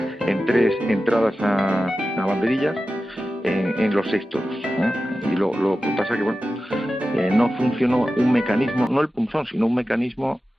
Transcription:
0.20 hollow-body jazz guitar C3 E3 G3 C4 E4 A4, electric slide guitar C5
0.39 electric slide guitar E4
0.50 hollow-body jazz guitar C3 E3 G3 C4 E4 A4, electric slide guitar G4
0.69 electric slide guitar B4
0.80 hollow-body jazz guitar D3 A3 C4 F#4 A4
1.09 hollow-body jazz guitar D3 A3 C4 F#4 A4
1.39 hollow-body jazz guitar D3 A3 C4 F#4 A4
1.59 electric slide guitar E5
1.68 hollow-body jazz guitar D3 A3 C4 F#4 A4
1.88 electric slide guitar F#5
1.98 hollow-body jazz guitar G3 B3 E4 G4, electric slide guitar G5
2.28 hollow-body jazz guitar G3 B3 E4 G4
2.47 electric slide guitar D5
2.58 hollow-body jazz guitar G3 B3 E4 G4
2.77 electric slide guitar E5
2.87 hollow-body jazz guitar G3 B3 E4 G4
3.17 hollow-body jazz guitar G3 B3 E4 G4
3.46 hollow-body jazz guitar G3 B3 E4 G4, electric slide guitar D5
3.65 electric slide guitar B4
3.76 hollow-body jazz guitar G3 B3 E4 G4
4.05 hollow-body jazz guitar G3 B3 E4 G4
4.34 hollow-body jazz guitar C3 G3 B3 E4 G4
4.63 hollow-body jazz guitar C3 G3 B3 E4 G4, electric slide guitar E5
4.83 electric slide guitar C5
4.94 hollow-body jazz guitar C3 G3 B3 E4 G4
5.23 hollow-body jazz guitar C3 G3 B3 E4 G4
5.52 hollow-body jazz guitar B2 G3 B3 D4 F#4
5.82 hollow-body jazz guitar B2 G3 B3 D4 F#4, electric slide guitar G5
6.02 electric slide guitar D5
6.12 hollow-body jazz guitar B2 G3 B3 D4 F#4
6.42 hollow-body jazz guitar B2 G3 B3 D4 F#4
6.70 hollow-body jazz guitar D3 A3 C4 F#4 A4, electric slide guitar C5
6.89 electric slide guitar C#5
7.00 hollow-body jazz guitar D3 A3 C4 F#4 A4, electric slide guitar D5
7.18 electric slide guitar E5
7.29 hollow-body jazz guitar D3 A3 C4 F#4 A4, electric slide guitar F#5
7.59 hollow-body jazz guitar D3 A3 C4 F#4 A4
7.89 hollow-body jazz guitar G2 D3 G3 B3 D4 G4
8.08 electric slide guitar D5
8.18 hollow-body jazz guitar G2 D3 G3 B3 D4 G4
8.37 electric slide guitar B4
8.48 hollow-body jazz guitar G2 D3 G3 B3 D4 G4
8.68 electric slide guitar D5
8.77 hollow-body jazz guitar G2 D3 G3 B3 D4 G4

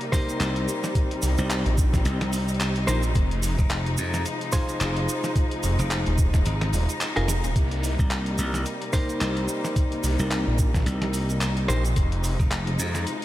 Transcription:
Already playing: string section C3 G3 A#3 D#4
0.01 closed hi-hat
0.12 clean electric guitar D#4 G4 A#4 C5, kick, snare, open hi-hat, cabasa
0.29 closed hi-hat, cabasa
0.40 slap bass C2, clap, closed hi-hat, cabasa
0.56 closed hi-hat
0.68 cabasa
0.84 snare, closed hi-hat, cabasa
0.95 string section C4, kick, closed hi-hat, cabasa
1.11 closed hi-hat
1.22 detuned saw bass C2, open hi-hat, cabasa
1.38 slap bass C2, cabasa
1.50 clap, closed hi-hat, cabasa
1.66 detuned saw bass A#1, closed hi-hat
1.78 kick, cabasa
1.93 kick, snare, closed hi-hat, cabasa
2.05 slap bass C2, closed hi-hat, cabasa
2.21 snare, closed hi-hat
2.33 open hi-hat, cabasa
2.48 cabasa
2.54 closed hi-hat
2.60 clap, closed hi-hat, cabasa
2.76 closed hi-hat
2.87 detuned saw bass A#1, clean electric guitar D#4 G4 A#4 C5, snare, cabasa
3.03 closed hi-hat, cabasa
3.15 detuned saw bass F1, string section F3 G#3, kick, closed hi-hat, cabasa
3.31 closed hi-hat
3.43 open hi-hat, cabasa
3.59 slap bass F1, kick, cabasa
3.69 clap, closed hi-hat, cabasa
3.86 closed hi-hat
3.97 slap bass F2, cabasa
4.14 snare, closed hi-hat, cabasa
4.25 closed hi-hat, cabasa
4.41 closed hi-hat
4.52 clean electric guitar D#4 F4 G#4 C5, kick, snare, open hi-hat, cabasa
4.69 closed hi-hat, cabasa
4.80 slap bass F1, clap, closed hi-hat, cabasa
4.96 closed hi-hat
5.09 cabasa
5.24 snare, closed hi-hat, cabasa
5.36 kick, closed hi-hat, cabasa
5.51 closed hi-hat
5.63 detuned saw bass F1, open hi-hat, cabasa
5.79 slap bass F1, closed hi-hat, cabasa
5.90 clap, closed hi-hat, cabasa
6.06 detuned saw bass D#1, closed hi-hat
6.18 kick, cabasa
6.34 kick, snare, closed hi-hat, cabasa
6.45 slap bass G#1, closed hi-hat, cabasa
6.61 snare, closed hi-hat
6.73 detuned saw bass D#1, open hi-hat, cabasa
6.89 closed hi-hat, cabasa
7.01 clap, closed hi-hat, cabasa
7.16 detuned saw bass F1, clean electric guitar D#4 F4 G#4 A#4, closed hi-hat
7.28 snare, cabasa
7.44 detuned saw bass D#1, closed hi-hat, cabasa
7.56 detuned saw bass C2, string section C3 G3 A#3, kick, closed hi-hat, cabasa
7.71 closed hi-hat
7.83 open hi-hat, cabasa
7.99 slap bass C2, kick, cabasa
8.11 clap, closed hi-hat, cabasa
8.26 closed hi-hat
8.38 slap bass C2, cabasa
8.54 snare, closed hi-hat, cabasa
8.65 closed hi-hat, cabasa
8.82 closed hi-hat
8.93 clean electric guitar D#4 G4 A#4 C5, kick, snare, open hi-hat, cabasa
9.09 closed hi-hat, cabasa
9.21 slap bass C2, clap, closed hi-hat, cabasa
9.37 closed hi-hat
9.48 cabasa
9.64 snare, closed hi-hat, cabasa
9.76 kick, closed hi-hat, cabasa
9.92 closed hi-hat
10.03 detuned saw bass C2, open hi-hat, cabasa
10.19 slap bass C2, cabasa
10.31 clap, closed hi-hat, cabasa
10.47 detuned saw bass A#1
10.58 kick, cabasa
10.74 kick, snare, closed hi-hat, cabasa
10.76 snare
10.80 snare
10.82 snare
10.84 slap bass C2, snare, closed hi-hat, cabasa
11.02 snare, closed hi-hat
11.13 open hi-hat, cabasa
11.29 closed hi-hat, cabasa
11.41 clap, closed hi-hat, cabasa
11.57 closed hi-hat
11.68 detuned saw bass A#1, clean electric guitar D#4 G4 A#4 C5, snare, cabasa
11.85 closed hi-hat, cabasa
11.96 detuned saw bass F1, string section F3 G#3 D#4, kick, closed hi-hat, cabasa
12.12 closed hi-hat
12.24 open hi-hat, cabasa
12.39 slap bass F1, kick, cabasa
12.51 clap, closed hi-hat, cabasa
12.67 closed hi-hat
12.79 slap bass F2, cabasa
12.95 snare, closed hi-hat, cabasa
13.07 closed hi-hat, cabasa

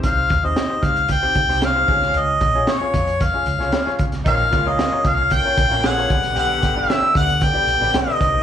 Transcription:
Already playing: grand piano C3 C4 D#4 G4 C5
0.03 fretless electric bass C2, harmonica F5, kick, closed hi-hat
0.29 fretless electric bass D#2, kick, closed hi-hat
0.43 grand piano C4 D#4 G4 C5, harmonica D#5
0.56 snare, closed hi-hat
0.68 grand piano C4 D#4 G4 C5, muted fretless electric bass stroke
0.83 fretless electric bass C#2, harmonica F5, kick, closed hi-hat
0.96 closed hi-hat
1.08 harmonica G5, kick, closed hi-hat
1.21 grand piano C4 D#4 G4 C5
1.35 fretless electric bass C2, kick, closed hi-hat
1.48 fretless electric bass C2, grand piano C4 D#4 G4 C5, snare
1.62 harmonica F5, snare, closed hi-hat
1.75 grand piano C4 D#4 G4 C5
1.88 fretless electric bass C#2, grand piano C#3 C#4 F4 G#4 C#5, kick, open hi-hat
2.02 snare
2.14 fretless electric bass C#2, closed hi-hat
2.19 harmonica D#5
2.41 fretless electric bass A#1, kick, closed hi-hat
2.54 grand piano C#4 F4 G#4 C#5
2.67 snare, closed hi-hat
2.71 harmonica C#5
2.80 grand piano C#4 F4 G#4 C#5, muted fretless electric bass stroke
2.93 fretless electric bass F2, kick, closed hi-hat
3.07 closed hi-hat
3.20 harmonica F5, kick, closed hi-hat
3.33 grand piano C#4 F4 G#4 C#5
3.46 fretless electric bass C#2, closed hi-hat
3.59 fretless electric bass C2, grand piano C#4 F4 G#4 C#5, snare
3.72 snare, closed hi-hat
3.85 grand piano C#4 F4 G#4 C#5, muted fretless electric bass stroke, snare
3.99 fretless electric bass C#2, kick, closed hi-hat
4.12 snare, closed hi-hat
4.25 fretless electric bass A#1, grand piano A#2 C#4 F4 A#4 C#5, horn section D#3 C4 D#4, tonewheel organ A#3 C#4 F4, harmonica F5, kick, closed hi-hat
4.50 fretless electric bass C#2, horn section C#3 A#3 F4, kick, closed hi-hat
4.65 grand piano C#4 F4 A#4 C#5, harmonica D#5
4.79 snare, closed hi-hat
4.91 grand piano C#4 F4 A#4 C#5, muted fretless electric bass stroke
5.05 fretless electric bass C2, kick, closed hi-hat
5.09 harmonica F5
5.30 harmonica G5, kick, closed hi-hat
5.44 grand piano C#4 F4 A#4 C#5
5.57 fretless electric bass A#1, kick, closed hi-hat
5.70 fretless electric bass A#1, grand piano C#4 F4 A#4 C#5, snare
5.83 horn section D3 B3 G#4, harmonica F#5, snare, closed hi-hat
5.96 grand piano C#4 F4 A#4 C#5, snare
6.10 fretless electric bass B1, grand piano B2 D4 G4 B4 D5, tonewheel organ D3 B3 G4, kick, closed hi-hat
6.23 snare, closed hi-hat
6.35 fretless electric bass B1, horn section D3 B3 G4, closed hi-hat
6.39 harmonica F#5
6.61 fretless electric bass G1, horn section D3 B3 G4, kick, closed hi-hat
6.76 grand piano D4 G4 B4 D5, harmonica E5
6.90 snare, closed hi-hat
7.01 grand piano D4 G4 B4 E5, muted fretless electric bass stroke
7.15 fretless electric bass D2, harmonica F#5, kick, closed hi-hat
7.29 closed hi-hat
7.41 harmonica G5, kick, closed hi-hat
7.53 grand piano D4 G4 B4 D5
7.67 fretless electric bass B1, closed hi-hat
7.80 fretless electric bass A1, grand piano D4 G4 B4 D5, snare
7.94 fretless electric bass B1, harmonica D#5, snare, closed hi-hat
8.06 grand piano D4 G4 B4 D5, snare
8.20 fretless electric bass C2, grand piano C3 D#4 G4 C5 D#5, tonewheel organ C3 D#3, kick, closed hi-hat
8.34 fretless electric bass B1

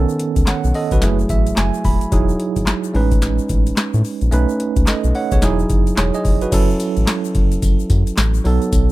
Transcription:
Already playing: tine electric piano D#3 B3 C#4 A4
0.09 shaker
0.19 closed hi-hat
0.36 analog synth bass C#2, kick, closed hi-hat, shaker
0.47 tine electric piano C#5 F#5, snare, clap, closed hi-hat, shaker
0.64 analog synth bass B1, shaker
0.74 tine electric piano A4 D#5, open hi-hat
0.91 analog synth bass B1, tine electric piano F#4 B4, kick, closed hi-hat, shaker
1.01 analog synth bass F#1, tine electric piano F#3 A3 E4 G#4, snare, closed hi-hat, shaker
1.19 shaker
1.29 analog synth bass A1, tine electric piano E5, kick, closed hi-hat, shaker
1.47 closed hi-hat, shaker
1.57 analog synth bass F#1, tine electric piano G#5, snare, clap, closed hi-hat, shaker
1.74 shaker
1.84 analog synth bass D#1, tine electric piano B5, kick, open hi-hat, shaker
2.01 closed hi-hat, shaker
2.12 analog synth bass E1, tine electric piano F#3 D#4 E4 G#4, kick, closed hi-hat, shaker
2.29 shaker
2.40 closed hi-hat
2.56 analog synth bass G#1, kick, closed hi-hat, shaker
2.67 snare, clap, closed hi-hat, shaker
2.84 shaker
2.94 analog synth bass A1, tine electric piano G#3 C#4 D#4 B4, open hi-hat
3.11 kick, closed hi-hat, shaker
3.22 snare, closed hi-hat, shaker
3.39 shaker
3.49 analog synth bass A1, kick, closed hi-hat, shaker
3.66 closed hi-hat, shaker
3.77 snare, clap, closed hi-hat, shaker
3.94 analog synth bass A2, shaker
4.04 open hi-hat, shaker
4.21 analog synth bass A#1, closed hi-hat, shaker
4.31 analog synth bass B1, tine electric piano A3 C#4 D#4 B4, closed hi-hat, shaker
4.49 shaker
4.60 closed hi-hat
4.76 analog synth bass C#2, kick, closed hi-hat, shaker
4.87 tine electric piano A4 D#5, snare, clap, closed hi-hat, shaker
5.04 analog synth bass B1, shaker
5.15 tine electric piano C#5 F#5, open hi-hat
5.31 analog synth bass B1, tine electric piano G#4 C#5, kick, closed hi-hat, shaker
5.42 analog synth bass E1, tine electric piano F#3 D#4 E4 G#4, snare, closed hi-hat, shaker
5.59 shaker
5.70 analog synth bass F#1, kick, closed hi-hat, shaker
5.87 closed hi-hat, shaker
5.97 analog synth bass E1, tine electric piano G#4 C#5, snare, clap, closed hi-hat, shaker
6.14 tine electric piano G#4 D#5, shaker
6.25 analog synth bass F1, kick, open hi-hat, shaker
6.41 tine electric piano F#4 B4, closed hi-hat, shaker
6.52 analog synth bass F#1, tine electric piano F#3 C#4 E4 A4, kick, closed hi-hat, crash, tambourine, shaker
6.69 shaker
6.80 closed hi-hat, tambourine, shaker
6.97 analog synth bass A1, closed hi-hat, shaker
7.07 snare, clap, closed hi-hat, tambourine, shaker
7.25 shaker
7.35 analog synth bass F#1, kick, closed hi-hat
7.52 closed hi-hat, shaker
7.62 analog synth bass F#1, kick, closed hi-hat, tambourine, shaker
7.79 shaker
7.90 analog synth bass F#2, kick, closed hi-hat, tambourine
8.07 closed hi-hat, shaker
8.17 analog synth bass A1, snare, clap, closed hi-hat, tambourine, shaker
8.34 shaker
8.44 analog synth bass B1, tine electric piano F#3 B3 D#4 A4, open hi-hat, tambourine
8.62 closed hi-hat, shaker
8.73 analog synth bass B1, kick, closed hi-hat, tambourine, shaker

